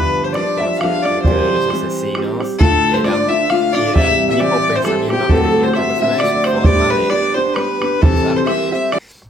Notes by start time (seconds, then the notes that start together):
Already playing: G2 D3 F3 G3 B3 D4 B4 D5 E5
0.24 C5
0.33 F3 G3 D5, bodhran
0.37 B3 D4
0.58 G3 B3 D4 E5
0.63 F3
0.77 F5
0.81 F3 G3 B3 D4 F5, bodhran
1.03 B3 D4 D5, bodhran
1.08 F3 G3
1.22 C3 E3 C5, bodhran
1.27 G3 C4 G4
1.70 E3 G3 C4 G4, bodhran
2.15 E3 G3 C4 G4, bodhran
2.40 G3 C4 G4, bodhran
2.58 D2 A2 D3 A3 D4 F4 A4, bodhran
2.94 C5
3.04 D3 A3 D4 F4 D5, bodhran
3.28 D3 A3 D4 F4 E5
3.50 D3 A3 D4 F4 F5, bodhran
3.73 A3 D4 F4 D5, bodhran
3.77 D3
3.94 C3 E3 G3 C4 G4 E5, bodhran
4.29 E5
4.39 E3 G3 C4 G4 D5, bodhran
4.75 C5
4.84 E3 G3 C4 G4 A4, bodhran
4.88 A4
5.09 G3 C4 G4, bodhran
5.13 G4
5.19 G4
5.23 G4
5.29 D2 A2 D3 A3 C4 F#4 A4, bodhran
5.33 A4
5.41 A4
5.52 A4
5.63 C5
5.68 C5
5.74 D3 A3 C4 F#4 E5, bodhran
5.78 E5
6.00 D3 A3 C4 F#4 E5
6.18 D3 A3 C4 D5, bodhran
6.23 F#4 D5
6.44 C5, bodhran
6.64 G3 B3 D4 G4 D5, bodhran
6.90 B4
7.09 G3 B3 D4 G4 D5, bodhran
7.34 B3 D4 G4 C5
7.54 G3 B3 D4 G4 B4, bodhran
7.58 B4
7.81 B3 D4 G4 B4, bodhran
8.01 C3 E3 G3 C4 G4 A4, bodhran
8.36 C5
8.46 E3 G3 C4 G4 E5, bodhran
8.72 G3 C4 G4 E5
8.92 E3 G3 C4 G4 D5, bodhran